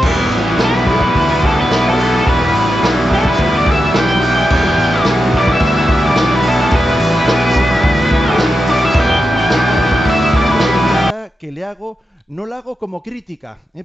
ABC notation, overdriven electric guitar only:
X:1
M:4/4
L:1/16
Q:1/4=108
K:Em
V:1 name="Overdriven electric guitar"
[E,G,B,E] [G,B,E]2 [G,B,E] [E,G,B,E]2 [E,G,B,E] [G,B,E]2 [G,B,E] [E,G,B,E] [G,B,E] [E,G,B,E]2 [E,G,B,E] [G,B,E] | [E,G,B,E] [G,B,E]2 [G,B,E] [E,G,B,E]2 [E,G,B,E] [G,B,E]2 [G,B,E] [E,G,B,E] [G,B,E] [E,G,B,E]2 [E,G,B,E] [G,B,E] | [E,G,B,E] [G,B,E]2 [G,B,E] [E,G,B,E]2 [E,G,B,E] [G,B,E]2 [G,B,E] [E,G,B,E] [G,B,E] [E,G,B,E]2 [E,G,B,E] [G,B,E] | [E,G,B,E] [G,B,E]2 [G,B,E] [E,G,B,E]2 [E,G,B,E] [G,B,E]2 [G,B,E] [E,G,B,E] [G,B,E] [E,G,B,E]2 [E,G,B,E] [G,B,E] |
[E,G,B,E] [G,B,E]2 [G,B,E] [E,G,B,E]2 [E,G,B,E] [G,B,E]2 [G,B,E] [E,G,B,E] [G,B,E] [E,G,B,E]2 [E,G,B,E] [G,B,E] |]